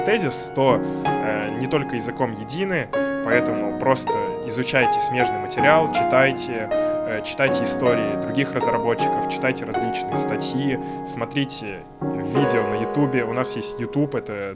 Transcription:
Already playing: D#3 F#3 C#4 F4 F#4 A#4 F5 F#5 A#5
0.69 D#3 F#3 C#4
1.05 D#3 F#3 C#4 G#4 G#5
2.93 C#4 C#5
3.31 G#2 F#3 B3 D#4 D#5
4.07 A#4 A#5
4.82 G#4 G#5
5.20 F#4 F#5
5.58 G#2 F#3 B3 G#4 G#5
5.95 F4 F5
6.71 D#4 D#5
7.47 G#2 F#3 B3 C#4 C#5
7.86 D#3 F#3 C#4 D#4 D#5
8.61 A#4 A#5
8.99 D#3 F#3 C#4 G#4 G#5
9.74 F#4 F#5
10.12 D#3 F#3 C#4 G#4 G#5
12.01 D#3 F#3 C#4
12.35 G#3 F#4 A#4
12.41 B4 C#5

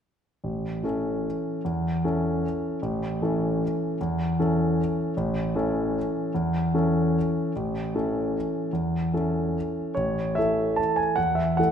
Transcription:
0.44 A1
0.83 E3 C#4 A4
1.65 E2
2.04 E3 C#4 A4
2.82 A1
3.22 E3 C#4 A4
4.01 E2
4.39 E3 C#4 A4
5.17 A1
5.55 E3 C#4 A4
6.35 E2
6.74 E3 C#4 A4
7.56 A1
7.95 E3 C#4 A4
8.73 E2
9.14 E3 C#4 A4
9.95 A1 C#5
10.35 E3 A3 A4 E5
10.76 A5
10.96 G#5
11.16 E2 F#5
11.35 E5
11.57 E3 A3 A4 F#5

